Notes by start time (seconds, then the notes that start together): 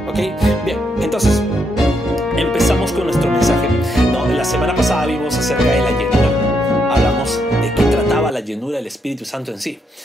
Already playing: D#3 D#4
0.12 G#1 G#2 G#3 C5 G#5
0.41 G#1 G#2 G#3 C5 G#5, taiko
0.68 A#3 A#4
0.95 G#1 G#2 G#3 C5 G#5
1.22 G#1 G#2 G#3 G#4 C5 G#5, taiko
1.50 G#1 G#2 F#3 G#3 F#4 C5 G#5
1.62 G#3
1.66 G#4
1.76 A#1 A#2 A#3 C#4 A#4 C#5 F5, taiko
2.04 A#1 A#2 C#4 C#5 F5
2.32 A#1 A#2 C#4 C#5 F5
2.59 A#1 A#2 C#4 C#5 F5, taiko
2.88 F3 F4
3.14 A#1 A#2 C#4 C#5 F5, taiko mid
3.41 A#1 A#2 C#4 C#5 F5, taiko low-mid
3.68 A#1 A#2 C#4 C#5 F5, taiko low
3.96 B1 B2 F#3 B3 F#4 D#5, taiko
4.21 B1 B2 B3 D#5
4.50 B1 B2 B3 D#5
4.77 B1 B2 B3 D#5, taiko
5.03 B3
5.07 B4
5.31 B1 B2 B3 D#5
5.59 B1 B2 B3 D#5, taiko
5.86 B1 B2 B3 D#5
6.12 A#1 A#2 G#3 C#4 C#5 F#5, taiko
6.40 A#1 A#2 G#3 C#5 F#5
6.67 A#1 A#2 G#3 C#5 F#5
6.95 A#1 A#2 G#3 C#5 F#5, taiko
7.23 A#3 A#4
7.50 A#1 A#2 G#3 C#5 F#5
7.77 A#1 A#2 G#3 G#4 C#5 F#5, taiko
8.04 A#1 A#2 G#3 C#5 F#5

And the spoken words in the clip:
¿Ok? Bien, entonces, empezamos con nuestro mensaje. ¿no? La semana pasada vimos acerca de la llenura. Hablamos de qué trataba la llenura del Espíritu Santo en sí,